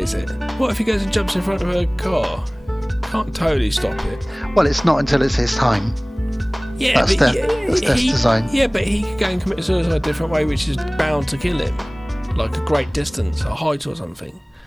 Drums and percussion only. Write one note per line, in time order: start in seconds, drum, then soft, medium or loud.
0.05 kick loud
0.27 claves medium
0.27 shaker medium
0.41 claves medium
0.49 clap loud
0.70 kick medium
0.70 shaker medium
1.07 shaker soft
1.14 kick loud
1.14 shaker medium
1.29 clap loud
1.29 shaker soft
1.58 shaker medium
1.73 shaker soft
1.80 kick loud
2.02 shaker medium
2.24 clap loud
2.38 kick medium
2.46 shaker medium
2.82 shaker soft
2.90 kick loud
2.90 claves medium
2.90 shaker medium
3.04 clap loud
3.12 claves medium
3.34 shaker medium
3.48 shaker soft
3.55 kick loud
3.77 claves medium
3.77 shaker medium
3.91 claves medium
3.99 clap loud
4.21 kick medium
4.21 shaker medium
4.57 shaker soft
4.65 kick loud
4.65 shaker medium
4.79 clap loud
5.09 shaker medium
5.23 shaker soft
5.30 kick loud
5.53 shaker medium
5.74 clap loud
5.88 kick medium
5.96 shaker medium
6.32 shaker soft
6.40 kick loud
6.40 claves medium
6.40 shaker medium
6.54 clap loud
6.62 claves medium
6.84 shaker medium
6.98 shaker soft
7.06 kick loud
7.28 claves medium
7.28 shaker medium
7.42 claves medium
7.50 clap loud
7.71 kick medium
7.71 shaker medium
8.07 shaker soft
8.15 kick loud
8.15 shaker medium
8.29 clap loud
8.59 shaker medium
8.73 shaker soft
8.81 kick loud
9.03 shaker medium
9.25 clap loud
9.38 kick medium
9.46 shaker medium
9.82 shaker soft
9.90 kick loud
9.90 claves medium
9.90 shaker medium
10.04 clap loud
10.12 claves medium
10.34 shaker medium
10.48 shaker soft
10.56 kick loud
10.78 claves medium
10.78 shaker medium
10.92 claves medium
11.00 clap loud
11.22 kick medium
11.22 shaker medium
11.58 shaker soft
11.65 kick loud
11.65 shaker medium
11.80 clap loud
12.10 shaker medium
12.24 shaker soft
12.31 kick loud
12.53 shaker medium
12.75 clap loud
12.89 kick medium
12.97 shaker medium
13.33 shaker soft
13.41 kick loud
13.41 claves medium
13.41 shaker medium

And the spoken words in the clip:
Is it? What if he goes and jumps in front of a car? Can't totally stop it. Well, it's not until it's his time. Yeah, That's but death- yeah, that's death's he- design. Yeah, but he could go and commit suicide a different way, which is bound to kill him, like a great distance, a height or something.